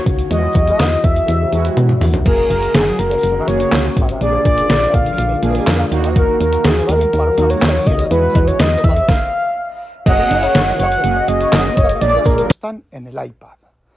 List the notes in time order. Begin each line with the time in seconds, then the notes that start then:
Already playing: D#3 F#3 A#3 F#4
0.06 C#2, kick, closed hi-hat
0.19 closed hi-hat
0.30 E2 E3 G#3 B3 E4 F#4 D#5, closed hi-hat
0.55 E2 D#5, kick, closed hi-hat
0.67 closed hi-hat
0.79 E2, snare, closed hi-hat
1.04 E2 E5, kick, closed hi-hat
1.16 closed hi-hat
1.28 E2, closed hi-hat
1.53 E2 G#3 E4 F#4, closed hi-hat
1.65 closed hi-hat
1.77 B2, closed hi-hat, high tom
1.89 mid tom
2.01 E2, mid tom, open hi-hat
2.14 closed hi-hat, floor tom
2.25 F#1 C#3 G#3 A#3 F#4 G#4 A#4, kick, crash
2.50 F#1 A#4, closed hi-hat
2.62 closed hi-hat
2.74 F#1 G#4, snare, closed hi-hat
2.99 F#1 A#4, closed hi-hat
3.11 closed hi-hat
3.23 F#1, closed hi-hat
3.48 F#1 A#3 F#4 G#4 C#5, closed hi-hat
3.60 closed hi-hat
3.72 C#2, snare, clap, closed hi-hat
3.97 G#1, kick, closed hi-hat
4.09 closed hi-hat
4.21 A#1 D3 A#3 D4 F4 G#4 D5, closed hi-hat
4.45 A#1 D5, kick, closed hi-hat
4.58 closed hi-hat
4.70 A#1, snare, closed hi-hat
4.94 A#1 F5, kick, closed hi-hat
5.06 closed hi-hat
5.18 A#1, closed hi-hat
5.43 A#1 A#3 D4 G#4, closed hi-hat
5.55 closed hi-hat
5.67 F2, snare, clap, closed hi-hat
5.92 D#2 D#3 F#3 A#3 D#4 F#4, closed hi-hat
6.04 closed hi-hat
6.16 A#4, kick, closed hi-hat
6.40 D#2 A#4, closed hi-hat
6.53 closed hi-hat
6.64 D#2 G#4, snare, closed hi-hat
6.89 D#2 A#4, closed hi-hat
7.01 closed hi-hat
7.13 D#2, closed hi-hat
7.38 D#2 A#3 D#4 F#4, closed hi-hat
7.50 C#5, closed hi-hat
7.62 D#2, snare, clap, closed hi-hat
7.87 C#2 D#5, kick, closed hi-hat
7.99 closed hi-hat
8.11 E2 E3 G#3 B3 E4 F#4 B4, closed hi-hat
8.35 E2, kick, closed hi-hat
8.48 C#5, closed hi-hat
8.60 E2 D#5, snare, closed hi-hat
8.84 E2 E5, kick, closed hi-hat
8.97 closed hi-hat
9.09 F5, kick, snare
10.06 F#1 C#3 G#3 A#3 C#4 F#4 G#4 D#5 F#5, kick, closed hi-hat, crash
10.31 F#1, closed hi-hat
10.43 C#5, closed hi-hat
10.55 F#1, snare, closed hi-hat
10.79 F#1 C#5 F#5, closed hi-hat
10.92 closed hi-hat
11.04 F#1 A#3 C#4 F#4 G#4, closed hi-hat
11.16 D#5
11.28 F#1 A#3 C#4 F#4 G#4 D#5, closed hi-hat
11.40 C#5, closed hi-hat
11.52 F#1, snare, clap, closed hi-hat
11.77 F#1 C#5, kick, closed hi-hat
11.89 closed hi-hat
12.01 A#1 D3 A#3 D4 F4 G#4 D5, closed hi-hat
12.26 A#1 A#4, kick, closed hi-hat
12.38 A#4, closed hi-hat